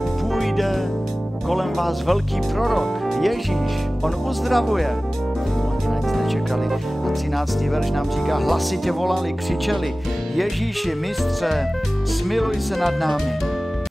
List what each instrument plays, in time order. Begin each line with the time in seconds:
Already playing: trombone section F3 C4 D4 A4
0.06 upright bass F1, open hi-hat
0.29 trombone section F3 C4 D4 G4, grand piano A#3 C4 D4 F4 A4
0.40 upright bass G#1, closed hi-hat
0.62 trombone section A3 C4 D4 F4, open hi-hat
0.73 upright bass A1, trombone section G3 A3 C4 D4, grand piano A3 C4 D#4 G4 A4, open hi-hat
1.07 closed hi-hat
1.31 trombone section D#3 G3 A3 C4
1.41 upright bass D2, trombone section F#3 A#3 C4 D4, open hi-hat
1.62 trombone section F3 G#3 C4 D#4, grand piano F#3 C4 D4 F4 G#4
1.74 trombone section F#3 A#3 C4 F4, closed hi-hat
1.97 open hi-hat
2.08 upright bass G1, open hi-hat
2.30 trombone section F3 A#3 D4 G4
2.43 closed hi-hat
2.64 trombone section G3 D4 F4 A4, open hi-hat
2.76 upright bass A#1, open hi-hat
3.01 trombone section F3 A#3 D4 G4
3.11 closed hi-hat
3.32 trombone section G3 A#3 D4 F4, muted upright bass stroke, open hi-hat
3.44 upright bass G1, trombone section F3 G#3 B3 D4, open hi-hat
3.67 snare
3.78 closed hi-hat
4.00 trombone section F3 B3 D4 G#4, open hi-hat
4.12 upright bass D2, trombone section G#3 B3 D4 F4, open hi-hat
4.35 trombone section F3 B3 D4 G4
4.45 trombone section F3 B3 D4 G4, closed hi-hat
4.67 open hi-hat
4.78 upright bass C2, trombone section F3 A#3 D4, open hi-hat
4.83 trombone section A4
5.02 trombone section D#3 A#3 C4 G4
5.13 trombone section G3 C4 D#4 A#4, closed hi-hat
5.35 trombone section D#3 A#3 C4 G4, grand piano A#3 C4 D4 D#4 G4, open hi-hat
5.46 upright bass G1, trombone section F3 A#3 D4 A4, open hi-hat
5.69 trombone section G3 C4 D#4 A#4
5.79 upright bass G1, trombone section F3 A#3 D4 A4, closed hi-hat
6.01 trombone section D#3 A3 C4 G4, open hi-hat
6.13 upright bass A1, grand piano G3 A3 C4 D#4 G4, open hi-hat
6.37 trombone section G3 C4 D#4 A4
6.47 trombone section A3 D#4 G4 C5, closed hi-hat
6.69 trombone section A3 D#4 G4 C5, open hi-hat
6.81 upright bass D2, trombone section F#3 C4 D#4 A4, open hi-hat
7.03 grand piano F#3 C4 D4 D#4 A4
7.15 closed hi-hat
7.36 open hi-hat
7.48 upright bass G1, grand piano G3 A#3 D4 F4 A4, open hi-hat
7.72 trombone section G3 A#3 D4 F4
7.82 closed hi-hat
8.04 upright bass F#1, trombone section G3 D4 F4 A4, open hi-hat
8.16 upright bass D2, open hi-hat
8.36 trombone section F3 A#3 D4 G4, grand piano G3 A#3 D4 F4 A4
8.49 upright bass E2, closed hi-hat
8.71 trombone section G3 A#3 D4 F4, open hi-hat
8.82 upright bass F2, trombone section F3 A3 C4 D#4, open hi-hat
9.03 trombone section F3 C4 D#4 G4
9.16 closed hi-hat
9.38 trombone section F3 C4 D#4 A4
9.49 upright bass C2, high tom
9.61 mid tom
9.71 snare
9.83 snare
10.05 grand piano A#3 C4 D4 F4 A4, kick, crash
10.17 upright bass A#1
10.50 upright bass A1, hi-hat pedal, ride
10.73 clarinet G#4, muted upright bass stroke
10.84 upright bass G1, clarinet A4, ride
11.07 clarinet C5
11.17 upright bass F1, grand piano A#3 C4 D4 F4 A4, clarinet D5, hi-hat pedal, ride
11.39 clarinet D#5, muted upright bass stroke, ride
11.51 upright bass E1, clarinet E5, ride
11.73 clarinet C5
11.83 upright bass G1, clarinet G4, hi-hat pedal, ride
12.07 clarinet E4, snare
12.18 upright bass A1, clarinet F4, snare, ride
12.40 grand piano A3 C4 C#4 F4 G4, clarinet A4, kick
12.52 upright bass C#2, hi-hat pedal, ride
12.74 clarinet C5, muted upright bass stroke, ride
12.84 upright bass D2, ride
13.08 clarinet D5, snare
13.18 upright bass D#2, clarinet D#5, snare, hi-hat pedal, ride
13.40 grand piano A3 C4 D4 F4 A4, clarinet D5, kick, ride
13.51 upright bass F2
13.74 kick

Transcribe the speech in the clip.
půjde kolem vás velký prorok, Ježíš, on uzdravuje. Hm, oni na nic nečekali. A 13. verš nám říká, hlasitě volali, křičeli, Ježíši, mistře, smiluj se nad námi.